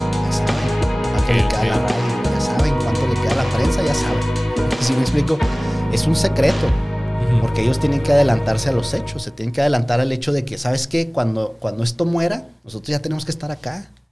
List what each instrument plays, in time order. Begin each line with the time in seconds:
Already playing: fretless electric bass G#1, upright piano G#2 F#3 B3 A#4, string section B3 D#4 G#4
0.13 closed hi-hat
0.33 closed hi-hat
0.47 cross-stick, snare, closed hi-hat
0.68 closed hi-hat
0.80 upright piano G#2 F#3 B3 A#4, kick, closed hi-hat
1.04 fretless electric bass B1, closed hi-hat
1.18 kick, closed hi-hat
1.39 kick, closed hi-hat
1.53 closed hi-hat
1.73 fretless electric bass B1, upright piano G#2 F#3 B3 A#4, closed hi-hat
1.88 cross-stick, snare, closed hi-hat
2.09 closed hi-hat
2.23 fretless electric bass C#2, upright piano G#2 F#3 B3 A#4, closed hi-hat
2.45 closed hi-hat
2.56 fretless electric bass F#1, upright piano B3 D#4 A#4, string section D#4 F#4 B4, kick, closed hi-hat
2.80 closed hi-hat
2.95 closed hi-hat
3.16 closed hi-hat
3.30 cross-stick, snare, closed hi-hat
3.51 closed hi-hat
3.64 upright piano B3 D#4 A#4, kick, closed hi-hat
3.86 fretless electric bass G#1, closed hi-hat
4.01 snare, closed hi-hat
4.22 closed hi-hat
4.36 closed hi-hat
4.56 fretless electric bass G#1, upright piano B3 D#4 A#4, closed hi-hat
4.71 cross-stick, snare, closed hi-hat
4.92 closed hi-hat
5.07 fretless electric bass A#1, closed hi-hat
5.28 closed hi-hat
5.41 fretless electric bass G#1, upright piano G#2 F#3 B3 A#4, string section F#3 D#4 A#4, kick, snare
6.49 snare
6.69 kick